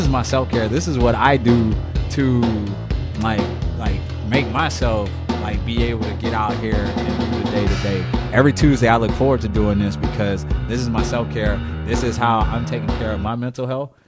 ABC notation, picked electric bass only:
X:1
M:4/4
L:1/8
Q:1/4=126
K:Bdor
V:1 name="Picked electric bass" clef=bass
E,,, E,,, E,,, E,,, E,,, E,,, E,, E,,, | E,,, E,,, E,,, A,,, E,,, D,, E,,, E,, | E,,, E,,, E,,, E,,, E,,, E,,, E,, E,,, | E,,, E,,, E,,, A,,, E,,, D,, E,,, A,,, |
B,,, B,,, B,,, F,, B,,, B,,, ^D,,2 | D,, D,, D,, D,, B,,, D,, D,, D,, | ^D,, D,, D,, A,, D,, D,, D,,2 |]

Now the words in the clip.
is my self care this is what I do to like like make myself like be able to get out here and do the day to day. Every Tuesday I look forward to doing this because this is my self care. This is how I'm taking care of my mental health.